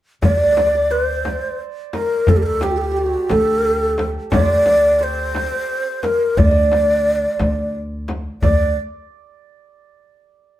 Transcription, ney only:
0.23 0.93 D5 loud
0.91 1.04 B4 medium
1.04 1.60 C5 medium
1.95 2.31 A#4 medium
2.29 2.38 A4 medium
2.37 2.44 G4 medium
2.43 2.65 A4 medium
2.43 2.47 A#4 medium
2.63 2.73 G4 medium
2.71 2.79 F#4 medium
2.78 2.99 G4 medium
2.78 2.82 A4 medium
2.97 3.33 F#4 medium
3.31 4.08 A4 medium
4.32 4.99 D5 loud
4.99 5.04 D5 medium
5.03 6.05 C5 loud
6.03 6.39 A#4 medium
6.38 7.75 D5 medium
8.42 8.74 D5 medium

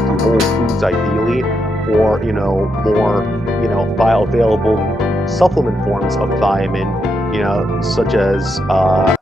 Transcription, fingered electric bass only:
0.00 0.14 C2 loud
0.19 0.38 D2 medium
0.41 0.65 F1 medium
0.70 0.89 G1 medium
0.93 1.17 F1 loud
1.21 1.40 A1 medium
1.43 1.86 G1 medium
1.94 2.18 F1 medium
2.22 2.42 G1 medium
2.45 2.89 C2 medium
2.96 3.20 A#1 medium
3.25 3.44 A1 medium
3.47 3.90 G1 medium
3.98 4.22 A#1 medium
4.26 4.45 C2 medium
4.49 4.93 F1 medium
5.00 5.24 G1 loud
5.29 5.48 A1 medium
5.51 5.95 B1 medium
6.02 6.46 C2 medium
6.54 6.97 A#1 medium
7.04 7.29 C2 medium
7.32 7.52 G1 medium
7.55 7.98 A1 medium
8.06 8.49 C2 medium
8.57 9.00 G1 medium
9.07 9.16 F1 loud

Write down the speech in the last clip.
through whole foods, ideally, or, you know, more, you know, bioavailable supplement forms of thiamine, you know, such as, uh,